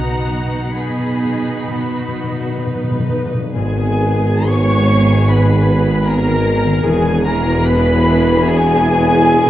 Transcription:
Already playing: B1 B2 B3 D#4 F#4 F#5 A#5
0.07 B2
0.15 B2
0.24 B2
0.29 F#3
0.39 B2
0.48 B2
0.57 B2
0.73 B2 B3 D#4 G#4 B5
0.83 B2
0.90 B2
0.99 B2
1.17 B2
1.22 B2 D#4
1.34 B2
1.43 B2
1.51 B2
1.59 B2
1.68 B2 F#4
1.75 B2
1.82 B2
1.92 B2
2.00 B2
2.08 B2
2.15 B2 F#3
2.23 B2
2.32 B2
2.41 B2
2.48 B2
2.58 B2 B4
2.62 B3
2.67 B2
2.75 B2
2.84 B2
2.91 B2
3.00 B2
3.09 B2 D#4
3.17 B2
3.26 B2
3.34 B2
3.42 B2
3.53 G#1 G#2 D#3 B3 G#4 G#5
3.76 D#3
4.00 B3
4.24 D#4
4.47 G#4 C#5 C#6
4.70 B4
4.90 D#5
5.10 G#5
5.30 B4 D#5 B5
5.49 G#5
5.69 D#5
5.88 G#4
6.06 D#4 A#4 A#5
6.27 D#3
6.46 B3
6.65 D#3
6.82 E1 E2 E3 B3 G#4 G#5
7.04 B2
7.24 B3 A#4 A#5
7.46 E4
7.66 B4 B5
7.86 E4
8.07 E5
8.27 B5
8.45 G#4 E5 G#5
8.66 B5
8.86 E5
9.06 B4
9.27 E4
9.45 B2

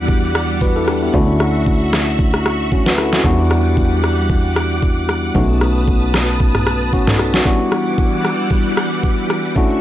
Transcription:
Already playing: E2 G3 B3 D4 E4 F#4 F#5 D6
0.09 kick, shaker
0.23 shaker
0.35 cross-stick, shaker
0.49 shaker
0.61 F#4 B4, kick, shaker
0.76 E4 A4, shaker
0.88 D4 G4, cross-stick, shaker
1.02 B3 E4, shaker
1.13 D2 A3 C#4 D4 E4 F#4 E5 C#6, kick, shaker
1.28 shaker
1.39 cross-stick, shaker
1.54 shaker
1.66 kick, shaker
1.81 shaker
1.93 cross-stick, snare, shaker
2.07 shaker
2.19 kick, shaker
2.34 cross-stick, shaker
2.46 cross-stick, shaker
2.59 shaker
2.72 C#4 F#4, kick, shaker
2.86 F#4 B4, snare, shaker
2.98 E4 A4, cross-stick, shaker
3.13 C#4 F#4, snare, shaker
3.24 E2 G3 B3 D4 E4 F#4 F#5 D6, kick, shaker
3.38 shaker
3.50 cross-stick, shaker
3.65 shaker
3.77 kick, shaker
3.91 shaker
4.04 cross-stick, shaker
4.18 shaker
4.30 kick, shaker
4.45 shaker
4.56 cross-stick, shaker
4.70 shaker
4.82 kick, shaker
4.97 shaker
5.09 cross-stick, shaker
5.24 shaker
5.34 B1 A3 B3 C#4 D#4 F#4 B4 A5 D#6, kick, shaker
5.49 shaker
5.60 cross-stick, shaker
5.76 shaker
5.87 kick, shaker
6.02 shaker
6.14 cross-stick, snare, shaker
6.28 shaker
6.40 kick, shaker
6.55 cross-stick, mid tom, shaker
6.67 cross-stick, shaker
6.80 shaker
6.93 C#4 F#4, kick, shaker
7.07 D#4 A4, snare, mid tom, shaker
7.19 cross-stick, shaker
7.34 C#4 F#4, snare, shaker
7.45 E3 G3 B3 D4 E4 F#4 F#5 D6, kick, shaker
7.59 shaker
7.71 cross-stick, shaker
7.86 shaker
7.98 kick, shaker
8.12 shaker
8.25 cross-stick, shaker
8.39 shaker
8.51 kick, shaker
8.66 shaker
8.77 cross-stick, shaker
8.91 shaker
9.03 kick, shaker
9.18 shaker
9.30 cross-stick, shaker
9.45 shaker
9.55 D3 A3 C#4 D4 E4 F#4 E5 C#6, kick, shaker
9.70 shaker

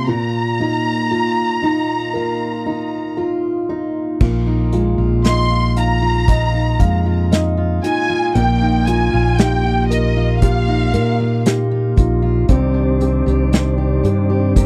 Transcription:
Already playing: A#3 C4 F4
0.07 A#2 A#5
0.60 A#3 D#4
1.11 F4
1.62 D#4
2.13 F4 A#4
2.66 D#4
3.17 F4
3.69 D#4
4.20 A#1 A#2 A#3 F4, kick, crash
4.47 D#4
4.72 G#3 F4, closed hi-hat
4.98 A#1 F4
5.24 D#4 D#5 C6, snare, closed hi-hat
5.50 F4
5.76 D#4 F5 A#5, closed hi-hat
6.02 F4
6.28 A#2 F4 D#5, kick, closed hi-hat
6.54 D#4
6.79 F2 G#3 F5, kick, closed hi-hat
7.06 F4
7.31 D#4 D#5, snare, closed hi-hat
7.57 F4
7.83 D#4 F4 G#5, closed hi-hat
8.09 F4
8.35 A#1 A#2 A#3 F4 G5, closed hi-hat
8.61 D#4
8.87 A#3 F4 G#5, closed hi-hat
9.13 A#1 F4
9.37 D#4 G4 G5, snare, closed hi-hat
9.65 F4
9.88 D#4 A#4 D#5, closed hi-hat
10.17 F4
10.41 A#2 F4 G4 F5, kick, closed hi-hat
10.68 D#4
10.94 A#2 A#3 A#4, closed hi-hat
11.20 F4
11.46 D#4 G4, snare, closed hi-hat
11.71 F4
11.96 A#1 D#4 F4, kick, closed hi-hat
12.22 F4
12.48 C2 C3 D#3 C4 D4 G4, kick, closed hi-hat
12.74 D4
13.00 C4 G4, closed hi-hat
13.26 C2 G4, closed hi-hat
13.52 C4 D4, snare, closed hi-hat
13.78 G4
14.03 G2 D4 G4, closed hi-hat
14.30 G4
14.56 C3 A#3 C4 G4, kick, closed hi-hat

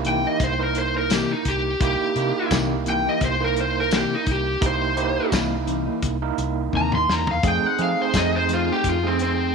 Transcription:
Already playing: C2 A#3 D#4 E4 G4
0.04 C3 E3 A#3 D#4 G5, closed hi-hat
0.23 E3 A#3 D#4 D#5
0.40 C2 C5, kick, closed hi-hat
0.59 A#3 D#4 E4 A#4
0.75 closed hi-hat
0.79 C5
0.98 A#4
1.10 C3 E3 A#3 D#4 G4, snare, closed hi-hat, tambourine
1.33 D#4
1.45 C2 G4, kick, closed hi-hat
1.80 C2 A#3 D#4 E4 G4, kick, closed hi-hat
2.16 C3 A#3 D#4 E4 G4, closed hi-hat
2.51 C2 C3 E3 A#3 D#4 E4 G4, kick, snare, closed hi-hat, tambourine
2.86 C3 E3 A#3 D#4 G5, closed hi-hat
3.05 E3 A#3 D#4 D#5
3.21 C2, kick, closed hi-hat
3.25 C5
3.40 A#3 D#4 E4 A#4
3.56 closed hi-hat
3.60 C5
3.80 A#4
3.91 C3 E3 A#3 D#4, snare, closed hi-hat, tambourine
3.97 G4
4.15 D#4
4.26 C2, kick, closed hi-hat
4.31 G4
4.61 C2 A#3 D#4 E4 G4, kick, closed hi-hat
4.66 C5
4.97 A#3 D#4 E4 G4, closed hi-hat
5.32 C2 C3 E3 A#3 D#4 E4 A#4, kick, snare, closed hi-hat, tambourine
5.67 C3 E3 A#3 D#4, closed hi-hat
5.86 E3 A#3 D#4
6.02 C2, kick, closed hi-hat
6.22 A#3 D#4 E4 A#4
6.38 C2, closed hi-hat
6.73 D#2 C3 E3 A#3 D#4, kick
6.77 A#5
6.92 C6, mid tom
7.08 E2 A#5, snare
7.27 F5, floor tom
7.43 F2 F3 A3 C4 D#4 G#4, kick, closed hi-hat
7.47 G5
7.63 F#5, muted fingered electric bass stroke
7.79 F3 A3 C4 D#4 G#4 F5, closed hi-hat
8.02 C5
8.13 F2 F3 A3 C4 D#4 G#4, kick, snare, closed hi-hat, tambourine
8.18 D#5
8.36 C5
8.49 F3 A3 D#4 G#4, closed hi-hat
8.53 F4
8.68 A3 D#4 G#4
8.72 G4
8.84 F2, kick, closed hi-hat
8.89 F4
9.03 A3 C4 D#4 G#4
9.19 C4, closed hi-hat

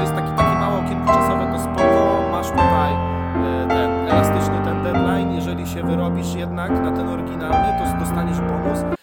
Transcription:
Already playing: D#1 D#2 D#3 A#3 G4 A#4 F5 G5 D6 D#6
0.38 E1 E2 E5 C#6
1.07 G3 A#3 G4 E5 C6
1.78 G3 A#3 E4 G4 C#5
2.53 F1
2.58 F2 C5 A5
3.34 A3 C4 F4
3.70 A4 F5
4.10 G1 G2 A#3 D#4 G4 D#5
4.92 F2 A#4 F5
4.96 F1
5.83 F3 A#3 C4
6.68 F1 F2 F3 A3 C4
7.50 A#1 G5
7.83 F2
8.11 F3
8.38 A#3
8.65 D4
8.92 F4

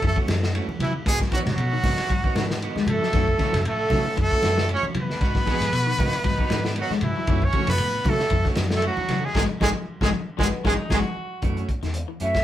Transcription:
0.02 F#2 E3, muted clean electric guitar stroke, kick, ride bell, high conga
0.07 A3 A4
0.16 E3 A3 C#4 F#4, kick
0.27 F#2, muted clean electric guitar stroke, snare, ride bell, high conga
0.43 F#3, snare
0.54 E3 A3 C#4 F#4, ride bell
0.67 muted fingered electric bass stroke, muted clean electric guitar stroke, high conga
0.79 E3 F#3 E4, muted clean electric guitar stroke, ride bell, low conga
1.06 G#2 D#3 G#3 B3 F#4 G#4, muted clean electric guitar stroke, kick, snare, ride bell
1.20 F#3, muted clean electric guitar stroke, kick, snare
1.31 D#3 E3 B3 D#4 F#4, kick, ride bell, high conga
1.36 F#3
1.45 G#2 F#3 F#4, muted clean electric guitar stroke, snare, ride bell, high conga, low conga
1.57 B2, ride bell
1.73 D#3, muted clean electric guitar stroke
1.84 G#2 D#3 B3 D#4 F#4, kick, snare, open hi-hat, high conga, low conga
1.98 muted clean electric guitar stroke, snare, ride bell
2.09 G#2 F#3, muted clean electric guitar stroke, kick, ride bell
2.24 D#3 B3 D#4 F#4, kick
2.35 G#2 D#3, muted clean electric guitar stroke, snare, ride bell, high conga
2.50 snare
2.62 D#3 B3 D#4 F#4, ride bell
2.76 G#3, muted fingered electric bass stroke, muted clean electric guitar stroke, snare, high conga
2.87 G#2 A4, muted clean electric guitar stroke, ride bell, high conga, low conga
2.92 A3
3.02 F#3, snare
3.13 F#2 D#3 E3 A3 C#4 F#4, kick, snare, ride bell
3.28 muted clean electric guitar stroke, kick
3.38 C#3 E3 A3 C#4, kick, snare, ride bell, high conga
3.42 F#4
3.53 F#2, muted clean electric guitar stroke, snare, ride bell, high conga, low conga
3.65 A2 A3 A4, ride bell
3.81 muted clean electric guitar stroke
3.90 D#3 F#3 A3 C#4 F#4, muted clean electric guitar stroke, kick, snare, open hi-hat, high conga, low conga
4.07 muted clean electric guitar stroke
4.17 F#2 E3, muted clean electric guitar stroke, kick, ride bell
4.22 A3 A4
4.31 E3 A3 C#4 F#4, kick
4.42 F#2, muted clean electric guitar stroke, snare, ride bell, high conga
4.58 F#3, snare
4.69 E3 A3 C#4 F#4, ride bell
4.74 C#4 C#5
4.83 muted fingered electric bass stroke, muted clean electric guitar stroke, high conga
4.94 E3 F#3, muted clean electric guitar stroke, ride bell, low conga
4.99 B3 B4
5.10 snare
5.21 G#2 B3 D#4 F#4, muted clean electric guitar stroke, kick, snare, ride bell
5.35 F#3, muted clean electric guitar stroke, kick, snare
5.46 E3 B3 D#4 F#4 G#4, muted clean electric guitar stroke, kick, snare, ride bell, high conga
5.60 G#2, muted clean electric guitar stroke, snare, ride bell, high conga
5.73 B2 F#4, ride bell
5.87 D#3 F#4, muted clean electric guitar stroke
5.98 G#2 D#3 B3 D#4 F#4, kick, open hi-hat, high conga, low conga
6.13 muted clean electric guitar stroke, ride bell
6.24 G#2 F#3 D#4, muted clean electric guitar stroke, kick, ride bell, high conga
6.39 D#3 B3 D#4 F#4, kick
6.50 G#2 D#3, muted clean electric guitar stroke, snare, ride bell, high conga
6.65 snare
6.76 D#3 B3 D#4 F#4, ride bell
6.80 F#3 F#4
6.90 G#3, muted fingered electric bass stroke, muted clean electric guitar stroke, snare, high conga
7.01 G#2 E4, muted clean electric guitar stroke, ride bell, low conga
7.06 E3
7.17 F#3
7.27 F#2 D#3 E3 A3 C#4 F#4, kick, ride bell
7.42 C#5, muted clean electric guitar stroke, kick
7.48 C#4
7.53 C#3 E3 A3 C#4 F#4, kick, ride bell, high conga
7.67 F#2 B4, muted clean electric guitar stroke, snare, ride bell, high conga, low conga
7.73 B3
7.78 A2, ride bell
7.95 muted clean electric guitar stroke
8.04 D#3 E3 F#3 A3 C#4 F#4, kick, open hi-hat, high conga, low conga
8.09 A3 A4
8.19 muted clean electric guitar stroke, snare
8.30 F#2 E3, muted clean electric guitar stroke, kick, ride bell
8.45 E3 A3 C#4 F#4, kick, snare
8.55 F#2, muted clean electric guitar stroke, snare, ride bell, high conga
8.71 F#3, snare
8.76 A3 A4
8.82 E3 A3 C#4 F#4, ride bell
8.87 F#3 F#4
8.97 muted clean electric guitar stroke, muted fingered electric bass stroke, high conga
9.09 E3 F#3, muted clean electric guitar stroke, snare, ride bell, low conga
9.25 G#3 G#4
9.35 G#1 D#3 F#3 G#3 B3 D#4 G#4, kick, snare, high conga
9.61 G#1 D#3 F#3 G#3 B3 D#4 G#4, kick, snare, high conga
10.01 G#1 D#3 F#3 G#3 B3 D#4 G#4, kick, snare, high conga
10.38 G#1 D#3 F#3 G#3 B3 D#4 G#4, kick, snare, high conga
10.64 G#1 D#3 F#3 G#3 B3 D#4 G#4, kick, snare, high conga
10.90 G#1 D#3 F#3 G#3 B3 D#4 F#4 G#4, kick, snare, high conga
11.42 F#2 E3 A3 F#4, muted clean electric guitar stroke, kick, closed hi-hat
11.57 A3 C#4 F#4, closed hi-hat
11.69 muted clean electric guitar stroke, kick, closed hi-hat
11.83 E2 D#3, snare, closed hi-hat
11.94 muted clean electric guitar stroke, closed hi-hat
12.08 E3, muted clean electric guitar stroke
12.20 F#2 E3 A3 C#4 F#4 E5, closed hi-hat
12.34 muted clean electric guitar stroke, kick, snare, closed hi-hat

